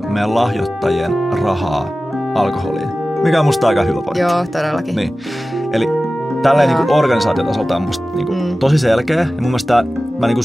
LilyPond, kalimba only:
\new Staff \with { instrumentName = "Kalimba" } { \time 5/4 \key c \minor \tempo 4 = 115 d'8 ees'8 g'8 g'8 f'8 ees'8 d'8 ees'8 c'8 bes8 | d'8 ees'8 g'8 g'8 f'8 ees'8 d'8 ees'8 c'8 bes8 | ees'8 f'8 ees'8 bes8 c'8 c'8 d'8 d'8 c'8 c'8 | ees'8 f'8 ees'8 bes8 c'8 c'8 d'8 d'8 c'8 c'8 | }